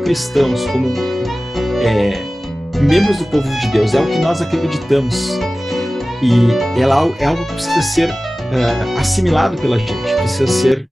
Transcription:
0.06 upright bass B1, steel-string acoustic guitar B2, fiddle B4
0.36 steel-string acoustic guitar F#3 B3 D4 F#4
0.52 fiddle D5
0.65 upright bass F#2, steel-string acoustic guitar F#2, fiddle A4
0.82 fiddle B4
0.95 steel-string acoustic guitar F#3 B3 D4 F#4
1.25 upright bass B1, steel-string acoustic guitar B2, fiddle B4
1.54 upright bass B1, steel-string acoustic guitar F#3 B3 D4 F#4
1.71 fiddle D5
1.84 upright bass C#2, steel-string acoustic guitar G#2, fiddle A4
2.01 fiddle B4
2.14 upright bass D2, steel-string acoustic guitar F#2
2.43 steel-string acoustic guitar E2, upright bass E2
2.73 upright bass F#1, steel-string acoustic guitar E3 G#3 B3 E4
2.88 steel-string acoustic guitar B3 E4, fiddle G5
3.03 upright bass G#1, steel-string acoustic guitar G#2, fiddle G#5
3.19 fiddle B4
3.32 upright bass A1, steel-string acoustic guitar A2, fiddle E5
3.47 fiddle G#5
3.62 upright bass B1, steel-string acoustic guitar B2, fiddle F#5
3.72 fiddle E5
3.82 fiddle F#5
3.92 steel-string acoustic guitar F#3 B3 D4 F#4, fiddle G#5
4.08 fiddle F#5
4.21 upright bass F#2, steel-string acoustic guitar F#2, fiddle E5
4.51 steel-string acoustic guitar F#3 B3 D4 F#4
4.67 fiddle C#5
4.81 upright bass B1, steel-string acoustic guitar B2, fiddle B4
5.11 steel-string acoustic guitar F#3 B3 D4 F#4
5.28 fiddle D5
5.41 upright bass F#2, steel-string acoustic guitar F#2, fiddle A4
5.56 fiddle B4
5.69 steel-string acoustic guitar F#3 B3 D4 F#4
6.00 upright bass B1, steel-string acoustic guitar B2, fiddle B4
6.30 steel-string acoustic guitar F#3 B3 D4 F#4
6.46 fiddle D5
6.60 upright bass F#2, steel-string acoustic guitar C#3, fiddle A4
6.76 fiddle B4
6.90 steel-string acoustic guitar G#2
7.19 upright bass A1, steel-string acoustic guitar A2, fiddle A5
7.34 fiddle C#5
7.48 steel-string acoustic guitar E3 A3 C#4 E4, fiddle E5
7.64 fiddle A5
7.79 upright bass G#1, steel-string acoustic guitar G#2, fiddle G#5
7.95 fiddle F#5
8.09 upright bass A1, steel-string acoustic guitar A2, fiddle E5
8.24 fiddle D#5
8.38 upright bass B1, steel-string acoustic guitar B2, fiddle D5
8.54 fiddle E5
8.68 steel-string acoustic guitar F#3 B3 D4 F#4, fiddle G#5
8.84 fiddle F#5
8.98 upright bass F#1, steel-string acoustic guitar F#2
9.27 steel-string acoustic guitar F#3 B3 D4 F#4
9.42 steel-string acoustic guitar D4 F#4
9.57 upright bass B1, steel-string acoustic guitar B2, fiddle B4
9.87 steel-string acoustic guitar F#3 B3 D4 F#4
10.04 fiddle D5
10.17 steel-string acoustic guitar F#2, upright bass F#2, fiddle A4
10.34 fiddle B4
10.46 steel-string acoustic guitar F#3 B3 D4 F#4

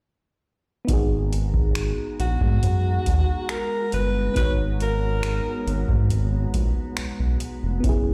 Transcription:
0.85 ambient pad G#3 B3 F#4 A#5, fm electric piano B3 D#4, kick, closed hi-hat
0.89 analog synth bass G#1, fm electric piano F#4
0.93 fm electric piano G#4
1.33 closed hi-hat
1.54 kick
1.75 finger snap, closed hi-hat
2.19 analog synth bass A#1, alto saxophone F#4, closed hi-hat
2.41 analog synth bass G#2, kick
2.63 analog synth bass F#2, closed hi-hat
3.06 analog synth bass D#2, kick, closed hi-hat
3.49 alto saxophone A#4, finger snap, closed hi-hat
3.92 analog synth bass G1, alto saxophone B4, closed hi-hat
4.32 fm electric piano B3 D#4, kick, closed hi-hat
4.36 analog synth bass G#1, fm electric piano F#4, alto saxophone B4
4.41 fm electric piano C#5
4.80 alto saxophone A#4, closed hi-hat
5.23 finger snap, closed hi-hat
5.67 analog synth bass G#1, closed hi-hat
5.88 analog synth bass G#2, kick
6.10 analog synth bass G#1, closed hi-hat
6.54 analog synth bass A#1, kick, closed hi-hat
6.97 analog synth bass B1, finger snap, closed hi-hat
7.20 analog synth bass B1
7.40 closed hi-hat
7.63 analog synth bass F1
7.80 analog synth bass F#1, fm electric piano B3 C#4, kick, closed hi-hat
7.84 ambient pad E3 F#3 G#4, fm electric piano E4
7.89 fm electric piano G#4

